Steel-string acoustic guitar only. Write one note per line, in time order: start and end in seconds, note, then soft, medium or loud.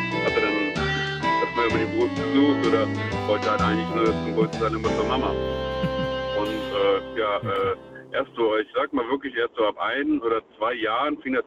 0.28 0.50 G3 medium
0.28 0.51 B3 medium
0.28 0.51 E4 medium
0.28 0.51 G4 medium
0.75 0.87 G3 medium
0.75 0.87 B3 medium
0.75 0.87 E4 medium
0.75 0.88 G4 medium
1.22 1.44 C3 medium
1.22 1.45 E3 medium
1.22 1.45 G3 medium
1.22 1.45 C4 medium
1.22 1.45 E4 medium
1.22 1.45 A4 medium
1.69 1.81 C3 medium
1.69 1.81 E3 medium
1.69 1.81 G3 medium
1.69 1.82 C4 medium
1.69 1.82 E4 medium
1.69 1.82 A4 medium
2.16 2.39 E3 soft
2.16 2.39 G3 medium
2.16 2.39 C#4 medium
2.16 2.39 E4 medium
2.16 2.39 A4 medium
2.63 2.75 E3 medium
2.63 2.75 G3 medium
2.63 2.75 C#4 medium
2.63 2.75 E4 medium
2.63 2.76 A4 medium
3.11 3.33 G3 medium
3.11 3.34 B3 medium
3.11 3.34 E4 medium
3.11 3.34 G4 medium
3.58 3.70 G3 medium
3.58 3.70 B3 medium
3.58 3.71 E4 medium
3.58 3.71 G4 medium
4.07 4.28 G3 medium
4.07 4.29 B3 medium
4.07 4.29 E4 medium
4.07 4.29 G4 medium
4.53 4.65 G3 medium
4.53 4.65 B3 medium
4.53 4.65 E4 medium
4.53 4.65 G4 medium
4.84 8.34 C3 medium
4.84 8.35 E3 medium
4.84 8.36 G3 medium
4.84 8.36 C4 medium
4.84 8.37 E4 medium
4.84 8.38 A4 medium